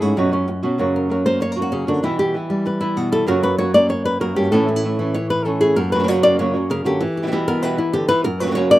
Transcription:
Already playing: nylon-string guitar G#4
0.01 nylon-string guitar G#2 A3 C#4 E4 F#4
0.16 nylon-string guitar F#2 B2 F#3 B3 C#4 F#4
0.32 nylon-string guitar F#3 B3 C#4 F#4
0.48 muted nylon-string guitar stroke
0.63 nylon-string guitar B2 F#3 B3 C#4 F#4
0.78 nylon-string guitar F#2 C#3 F#3 A#3 C#4 F#4
0.96 nylon-string guitar A#4
1.09 nylon-string guitar F#3 A#3 C#4 F#4 A#4
1.26 nylon-string guitar A#3 C5
1.40 nylon-string guitar C#5, muted nylon-string guitar stroke
1.52 nylon-string guitar A#4
1.56 nylon-string guitar F#3 A#3 C#4 F#4
1.62 nylon-string guitar F#4
1.72 nylon-string guitar C#3 C#4
1.87 nylon-string guitar D3 F#3 A#3 C#4 D4 F#4
2.03 nylon-string guitar E2 B2 E3 G3 B3 E4
2.19 nylon-string guitar G4
2.34 nylon-string guitar E3 G3 B3 E4
2.50 nylon-string guitar G3
2.65 nylon-string guitar B4, muted nylon-string guitar stroke
2.81 nylon-string guitar E3 G3 B3 E4
2.97 nylon-string guitar B2 F#4
3.12 nylon-string guitar E3 G3 B3 E4 A4
3.27 nylon-string guitar F#2 C#3 F#3 A#3 C#4 F#4 A#4
3.43 nylon-string guitar F#3 A#3 C#4 F#4 B4
3.58 nylon-string guitar F#3 A#3 C#4 F#4 C#5
3.74 nylon-string guitar F#3 A#3 C#4 F#4 D5
3.89 nylon-string guitar C#5, muted nylon-string guitar stroke
4.05 nylon-string guitar B4
4.20 nylon-string guitar F#2 F#3 A#3 C#4 F#4 A#4
4.36 nylon-string guitar G2 F#3 A#3 C#4 F#4 G4
4.51 nylon-string guitar A2 E3 A3 C#4 E4 A4
4.67 nylon-string guitar A3 C#4 E4
4.76 nylon-string guitar E4
4.83 nylon-string guitar E3 A3 C#4 E4
4.99 nylon-string guitar E3 A3 C#4 E4
5.14 nylon-string guitar C#5, muted nylon-string guitar stroke
5.30 nylon-string guitar B4
5.45 nylon-string guitar E3 A3 C#4 E4 A4
5.61 nylon-string guitar A3 C#4 E4 G#4
5.76 nylon-string guitar F#2 A#3 A#4, muted nylon-string guitar stroke
5.92 nylon-string guitar C#3 F#3 A#3 C#4 F#4 B4
5.99 nylon-string guitar C#3 F#3 A#3 C#4 F#4
6.03 nylon-string guitar C#3 F#3 A#3 C#4 F#4
6.08 nylon-string guitar F#2 C#3 F#3 A#3 C#4 F#4 C#5
6.23 nylon-string guitar A#3 D5
6.39 nylon-string guitar F#2 C#3 F#3 A#3 C#4 F#4 C#5
6.54 nylon-string guitar F#3 A#3 C#4 F#4
6.70 nylon-string guitar C#3 A#4, muted nylon-string guitar stroke
6.85 nylon-string guitar D3 F#3 A#3 C#4 F#4 G4
7.01 nylon-string guitar E3, muted nylon-string guitar stroke
7.17 nylon-string guitar G4
7.23 nylon-string guitar B2 E3 G3 B3 E4
7.27 nylon-string guitar B2 E3 G3 B3 E4
7.32 nylon-string guitar E2 B2 E3 G3 B3 E4 G4
7.48 nylon-string guitar B3 A#4
7.62 nylon-string guitar E2 B2 E3 G3 B3 E4 B4
7.77 nylon-string guitar E3 G3 B3 E4
7.93 nylon-string guitar D3 G4, muted nylon-string guitar stroke
8.09 nylon-string guitar E3 G3 B3 E4 B4
8.24 nylon-string guitar F#2 A#4, muted nylon-string guitar stroke
8.40 nylon-string guitar C#3 F#3 A#3 C#4 F#4 B4
8.47 nylon-string guitar C#3 F#3 A#3 C#4 F#4
8.51 nylon-string guitar C#3 F#3 A#3 C#4 F#4 C#5
8.56 nylon-string guitar F#2 C#3 F#3 A#3 C#4 F#4
8.71 nylon-string guitar A#3 D5

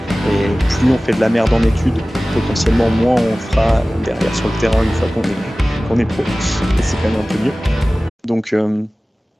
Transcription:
Already playing: tonewheel organ G3 B3 E4 G4
0.08 picked electric bass G1, distorted electric guitar G2, snare, open hi-hat
0.43 picked electric bass E1, distorted electric guitar E2
0.57 picked electric bass E1, distorted electric guitar E2, tonewheel organ G3 B3 E4 G4, kick, open hi-hat
0.94 muted distorted electric guitar stroke, muted picked electric bass stroke
1.12 snare, open hi-hat
1.46 picked electric bass D2, distorted electric guitar D3, kick
1.63 picked electric bass E1, distorted electric guitar E2, kick, open hi-hat
1.96 tonewheel organ G3 B3 E4 A4, muted distorted electric guitar stroke, muted picked electric bass stroke
2.07 snare
2.15 picked electric bass G1, distorted electric guitar G2, snare, open hi-hat
2.50 picked electric bass E1, distorted electric guitar E2
2.66 picked electric bass E1, distorted electric guitar E2, tonewheel organ G3 B3 E4 G4, kick, open hi-hat
3.03 muted distorted electric guitar stroke, muted picked electric bass stroke
3.17 snare, open hi-hat
3.53 picked electric bass D2, distorted electric guitar D3, kick
3.69 picked electric bass E1, distorted electric guitar E2, kick, open hi-hat
4.04 tonewheel organ G3 B3 E4 G4, muted distorted electric guitar stroke, muted picked electric bass stroke
4.14 snare
4.21 picked electric bass A1, distorted electric guitar A2, snare, open hi-hat
4.72 picked electric bass E1, distorted electric guitar E2, tonewheel organ G3 B3 E4 A4, kick, open hi-hat
5.08 muted picked electric bass stroke, muted distorted electric guitar stroke
5.24 snare, open hi-hat
5.59 picked electric bass D2, distorted electric guitar D3, kick
5.76 picked electric bass E1, distorted electric guitar E2, high tom
6.10 tonewheel organ G3 B3 E4 G4, muted distorted electric guitar stroke, muted picked electric bass stroke, snare
6.26 picked electric bass A1, distorted electric guitar A2, snare
6.44 mid tom
6.62 snare
6.71 kick
6.77 picked electric bass E1, distorted electric guitar E2, kick, crash
7.13 tonewheel organ E3 G3, muted distorted electric guitar stroke, muted picked electric bass stroke, open hi-hat
7.18 tonewheel organ B3
7.30 snare, open hi-hat
7.64 picked electric bass D2, distorted electric guitar D3, tonewheel organ B4, kick, open hi-hat
7.81 picked electric bass E1, distorted electric guitar E2, kick, open hi-hat
7.87 tonewheel organ A4
8.04 tonewheel organ B4

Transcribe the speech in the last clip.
Et plus on fait de la merde en études, potentiellement moins on le fera derrière sur le terrain une fois qu'on est, qu'on est pro. Et c'est quand même un peu mieux. Donc, euh,